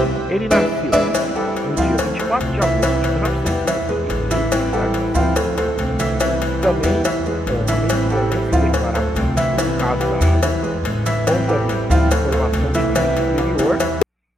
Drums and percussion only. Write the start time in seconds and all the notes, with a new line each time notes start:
0.51 cowbell, maracas
0.93 cowbell, maracas
1.15 cowbell, maracas
1.35 maracas
1.56 cowbell, maracas
1.77 maracas
1.98 cowbell, maracas
2.20 cowbell, maracas
2.40 cowbell, maracas
2.62 cowbell, maracas
2.83 cowbell, maracas
3.04 cowbell, maracas
3.25 cowbell, maracas
3.46 cowbell, maracas
3.67 cowbell, maracas
3.88 maracas
4.10 cowbell, maracas
4.31 cowbell, maracas
4.52 cowbell, maracas
4.73 maracas
4.94 cowbell, maracas
5.15 maracas
5.36 cowbell, maracas
5.57 cowbell, maracas
5.78 cowbell, maracas
5.99 cowbell, maracas
6.20 cowbell, maracas
6.41 cowbell, maracas
6.62 cowbell, maracas
6.83 cowbell, maracas
7.05 cowbell, maracas
7.26 maracas
7.47 cowbell, maracas
7.67 cowbell, maracas
7.89 cowbell, maracas
8.10 maracas
8.31 cowbell, maracas
8.53 maracas
8.74 cowbell, maracas
8.95 cowbell, maracas
9.16 cowbell, maracas
9.37 cowbell, maracas
9.58 cowbell, maracas
9.79 cowbell, maracas
10.01 cowbell, maracas
10.21 cowbell, maracas
10.43 cowbell, maracas
10.64 maracas
10.85 cowbell, maracas
11.06 cowbell, maracas
11.27 cowbell, maracas
11.49 maracas
11.69 cowbell, maracas
11.91 maracas
12.11 cowbell, maracas
12.32 cowbell, maracas
12.53 cowbell, maracas
12.74 cowbell, maracas
12.95 cowbell, maracas
13.17 cowbell, maracas
13.38 cowbell, maracas
13.58 cowbell, maracas
13.80 cowbell, maracas